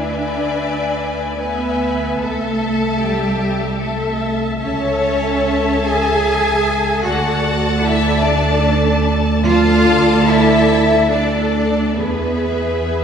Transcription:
Already playing: double bass section D2, cello section D4, viola section B4 E5, violin section D5 G#5
1.39 cello section B3, violin section B4 G#5, viola section B4 E5
2.21 double bass section C2, cello section A3, violin section A4 A5, viola section A4 E5
3.00 cello section G3, violin section G4
3.80 cello section A3, violin section A4 A5, viola section A4 E5
4.59 double bass section C#2, cello section C#4, viola section A4 E5, violin section C#5 A5
5.84 cello section G#4, violin section G#5
7.04 double bass section D2, cello section F#4, viola section A4 D5, violin section F#5 A5
7.83 cello section E4, violin section E5
8.23 cello section D4, violin section D5
9.45 cello section F4, viola section A4 D5, violin section F5 A5
10.27 cello section E4, violin section E5
11.11 cello section D4, viola section A4 D5, violin section D5 A5
11.97 double bass section E2, cello section B3, viola section G#4 B4, violin section B4 E5

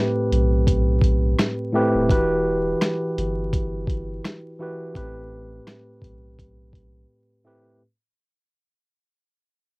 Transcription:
Already playing: tine electric piano A2 A3 C4 G4 B4
0.32 sub bass B1, closed hi-hat
0.67 kick, closed hi-hat
1.01 kick, closed hi-hat
1.39 cross-stick, snare, closed hi-hat
1.73 tine electric piano A2 A3 C4 G4 B4
1.94 sub bass D#1
2.08 sub bass E1, tine electric piano E3 E4 F#4 G4 B4, kick, closed hi-hat
2.81 cross-stick, snare, closed hi-hat
3.18 sub bass G1, closed hi-hat
3.53 kick, closed hi-hat
3.87 kick, closed hi-hat
4.24 cross-stick, snare, closed hi-hat
4.59 tine electric piano E3 E4 F#4 G4 B4
4.94 sub bass A1, tine electric piano A2 A3 C4 G4 B4, kick, closed hi-hat
5.67 cross-stick, snare, closed hi-hat
6.02 sub bass B1, kick, closed hi-hat
6.39 kick, closed hi-hat
6.73 kick, closed hi-hat
7.44 tine electric piano A2 A3 C4 G4 B4

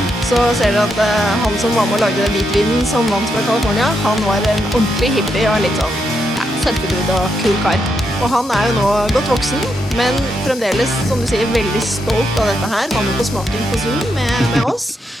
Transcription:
0.09 picked electric bass A#1, overdriven electric guitar A#2 F3 A#3, kick
0.22 kick
0.35 picked electric bass G#1, overdriven electric guitar A#2 F3 A#3, kick, open hi-hat
0.63 picked electric bass A#2, kick, open hi-hat
0.89 picked electric bass A#1, overdriven electric guitar A#2 F3 A#3, snare, open hi-hat
1.16 picked electric bass F2, overdriven electric guitar A#2 F3 A#3, open hi-hat
1.43 picked electric bass D#2, overdriven electric guitar D#3 A#3 D#4, kick, open hi-hat
1.71 picked electric bass A#2, open hi-hat
1.97 picked electric bass C3, overdriven electric guitar D#3 A#3 D#4, snare, open hi-hat
2.26 picked electric bass D#2, overdriven electric guitar D#3 A#3 D#4, kick, open hi-hat
2.40 kick
2.52 picked electric bass D#2, overdriven electric guitar D#3 A#3 D#4, kick, open hi-hat
2.81 kick, open hi-hat
3.07 picked electric bass D#2, overdriven electric guitar D#3 A#3 D#4, snare, open hi-hat
3.34 picked electric bass C3, overdriven electric guitar D#3 A#3 D#4, open hi-hat
3.62 picked electric bass G#1, overdriven electric guitar G#2 D#3 G#3, kick, open hi-hat
3.90 open hi-hat
4.16 picked electric bass G#1, overdriven electric guitar G#2 D#3 G#3, snare
4.44 picked electric bass G#1, overdriven electric guitar G#2 D#3 G#3, kick, open hi-hat
4.58 kick
4.72 picked electric bass F1, overdriven electric guitar G#2 D#3 G#3, kick, open hi-hat
4.99 picked electric bass G#2, kick, open hi-hat
5.25 picked electric bass G#1, overdriven electric guitar G#2 D#3 G#3, snare, open hi-hat
5.53 picked electric bass D#2, overdriven electric guitar G#2 D#3 G#3, open hi-hat
5.79 picked electric bass D#2, overdriven electric guitar D#3 A#3 D#4, kick, open hi-hat
6.08 picked electric bass A#2, open hi-hat
6.35 picked electric bass C3, overdriven electric guitar D#3 A#3 D#4, snare, open hi-hat
6.63 picked electric bass D#2, overdriven electric guitar D#3 A#3 D#4, kick, open hi-hat
6.76 kick
6.90 picked electric bass G#1, overdriven electric guitar G#2 D#3 G#3, kick, open hi-hat
7.17 kick, open hi-hat
7.44 picked electric bass G#1, overdriven electric guitar G#2 D#3 G#3, snare
7.71 picked electric bass F2, overdriven electric guitar G#2 D#3 G#3, mid tom
7.86 floor tom
7.98 picked electric bass G1, overdriven electric guitar G2, kick, open hi-hat
8.25 muted overdriven electric guitar stroke, muted distorted electric guitar stroke, open hi-hat
8.29 muted picked electric bass stroke
8.53 picked electric bass C2, overdriven electric guitar C3, snare
8.82 picked electric bass G1, overdriven electric guitar G2, open hi-hat
9.08 picked electric bass G1, overdriven electric guitar G2, kick, open hi-hat
9.36 picked electric bass D2, overdriven electric guitar D3, kick, open hi-hat
9.63 picked electric bass G1, overdriven electric guitar G2, snare, open hi-hat
9.91 picked electric bass A#1, overdriven electric guitar A#2, kick, open hi-hat
10.05 snare
10.18 picked electric bass G1, overdriven electric guitar G2, kick, open hi-hat
10.45 muted overdriven electric guitar stroke, muted distorted electric guitar stroke, muted picked electric bass stroke, open hi-hat
10.72 picked electric bass C2, overdriven electric guitar C3, snare
10.99 picked electric bass G1, overdriven electric guitar G2, open hi-hat
11.28 picked electric bass G1, overdriven electric guitar G2, kick, open hi-hat
11.54 picked electric bass D2, overdriven electric guitar D3, kick, open hi-hat
11.81 picked electric bass G1, overdriven electric guitar G2, snare, open hi-hat
12.09 picked electric bass A#1, overdriven electric guitar A#2, kick, open hi-hat
12.36 picked electric bass G1, overdriven electric guitar G2, kick, open hi-hat
12.63 muted overdriven electric guitar stroke, muted distorted electric guitar stroke, muted picked electric bass stroke, open hi-hat
12.91 picked electric bass C2, overdriven electric guitar C3, snare, open hi-hat
13.19 picked electric bass G1, overdriven electric guitar G2, open hi-hat
13.47 picked electric bass G1, overdriven electric guitar G2, kick, open hi-hat
13.74 picked electric bass D2, overdriven electric guitar D3, kick, open hi-hat
14.01 picked electric bass G1, overdriven electric guitar G2, snare, open hi-hat
14.28 picked electric bass A#1, overdriven electric guitar A#2, kick, open hi-hat
14.43 snare
14.56 picked electric bass G1, overdriven electric guitar G2, high tom

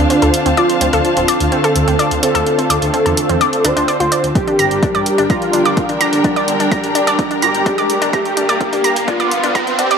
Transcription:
Already playing: analog synth pad D3 C4 F4, analog synth lead D4, string section D4 C5 F5 A5
0.10 synth arpeggio sound C4, closed hi-hat
0.22 detuned saw bass D2, synth arpeggio sound A4, closed hi-hat
0.34 closed hi-hat
0.46 detuned saw bass D2, synth arpeggio sound C4, closed hi-hat
0.57 analog synth lead F4, synth arpeggio sound D5, closed hi-hat
0.70 closed hi-hat
0.81 detuned saw bass D2, synth arpeggio sound C4, closed hi-hat
0.93 detuned saw bass D2, synth arpeggio sound A4, closed hi-hat
1.05 closed hi-hat
1.17 detuned saw bass D1, synth arpeggio sound C4, closed hi-hat
1.28 synth arpeggio sound D5, closed hi-hat
1.40 detuned saw bass D2, closed hi-hat
1.52 synth arpeggio sound C4, analog synth lead A4, closed hi-hat
1.64 synth arpeggio sound A4, closed hi-hat
1.76 detuned saw bass D2, closed hi-hat
1.88 detuned saw bass D2, synth arpeggio sound C4, closed hi-hat
1.99 synth arpeggio sound D5, closed hi-hat
2.11 detuned saw bass D2, closed hi-hat
2.23 synth arpeggio sound C4, analog synth lead A4, closed hi-hat
2.35 detuned saw bass D2, synth arpeggio sound A4, closed hi-hat
2.47 closed hi-hat
2.58 synth arpeggio sound C4, closed hi-hat
2.70 detuned saw bass D2, synth arpeggio sound D5, closed hi-hat
2.82 detuned saw bass D2, closed hi-hat
2.94 synth arpeggio sound C4, closed hi-hat
3.06 detuned saw bass E2, synth arpeggio sound A4, closed hi-hat
3.17 closed hi-hat
3.29 detuned saw bass E2, synth arpeggio sound C4, closed hi-hat
3.41 synth arpeggio sound D5, closed hi-hat
3.53 closed hi-hat
3.65 detuned saw bass D2, synth arpeggio sound D4, analog synth lead C5, closed hi-hat
3.77 detuned saw bass D2, synth arpeggio sound D4, closed hi-hat
3.88 synth arpeggio sound D5, closed hi-hat
4.00 detuned saw bass D2, synth arpeggio sound F4, closed hi-hat
4.12 synth arpeggio sound D5, closed hi-hat
4.24 detuned saw bass D2, closed hi-hat
4.35 analog synth pad G3 D4 A#4, string section D4, analog synth lead G4, kick, closed hi-hat, riser
4.47 synth arpeggio sound D4, closed hi-hat
4.53 string section A#4
4.59 detuned saw bass G1, synth arpeggio sound A#5, closed hi-hat
4.71 detuned saw bass G1, string section G5, closed hi-hat
4.83 synth arpeggio sound D4, kick, closed hi-hat
4.95 detuned saw bass G2, synth arpeggio sound D5, closed hi-hat
5.06 closed hi-hat
5.18 detuned saw bass G1, synth arpeggio sound D4, closed hi-hat
5.30 analog synth lead F4, synth arpeggio sound A#5, kick, closed hi-hat
5.42 closed hi-hat
5.53 detuned saw bass G1, synth arpeggio sound D4, closed hi-hat
5.65 detuned saw bass G1, synth arpeggio sound D5, closed hi-hat
5.77 kick, closed hi-hat
5.86 detuned saw bass G1, synth arpeggio sound D4, string section A#5, closed hi-hat
6.01 analog synth lead D4, synth arpeggio sound A#5, closed hi-hat
6.13 detuned saw bass G1, closed hi-hat
6.24 synth arpeggio sound D4, kick, closed hi-hat
6.36 synth arpeggio sound D5, closed hi-hat
6.48 detuned saw bass G1, closed hi-hat
6.60 detuned saw bass G1, synth arpeggio sound D4, closed hi-hat
6.72 synth arpeggio sound A#5, kick, closed hi-hat
6.84 detuned saw bass A1, closed hi-hat
6.95 synth arpeggio sound D4, closed hi-hat
7.07 detuned saw bass A1, synth arpeggio sound D5, closed hi-hat
7.19 kick, closed hi-hat
7.31 synth arpeggio sound D4, closed hi-hat
7.42 detuned saw bass G1, analog synth lead G4, synth arpeggio sound A#5, closed hi-hat
7.55 detuned saw bass G1, closed hi-hat
7.66 synth arpeggio sound D4, kick, closed hi-hat
7.78 detuned saw bass G1, synth arpeggio sound D5, closed hi-hat
7.90 closed hi-hat
8.02 detuned saw bass G1, synth arpeggio sound D4, closed hi-hat
8.13 analog synth lead G4, synth arpeggio sound A#5, kick, closed hi-hat
8.25 closed hi-hat
8.37 detuned saw bass G1, synth arpeggio sound D4, closed hi-hat
8.42 string section F5
8.49 detuned saw bass G1, synth arpeggio sound D5, closed hi-hat
8.61 kick, closed hi-hat
8.73 detuned saw bass G2, synth arpeggio sound D4, closed hi-hat
8.84 synth arpeggio sound A#5, closed hi-hat
8.96 detuned saw bass G1, closed hi-hat
9.08 synth arpeggio sound D4, analog synth lead F4, kick, closed hi-hat
9.20 synth arpeggio sound D5, closed hi-hat
9.31 detuned saw bass G1, closed hi-hat
9.44 detuned saw bass G1, synth arpeggio sound D4, closed hi-hat
9.55 synth arpeggio sound A#5, kick, closed hi-hat
9.67 detuned saw bass G1, closed hi-hat
9.79 synth arpeggio sound D4, analog synth lead G4, closed hi-hat
9.91 detuned saw bass G1, synth arpeggio sound D5, closed hi-hat

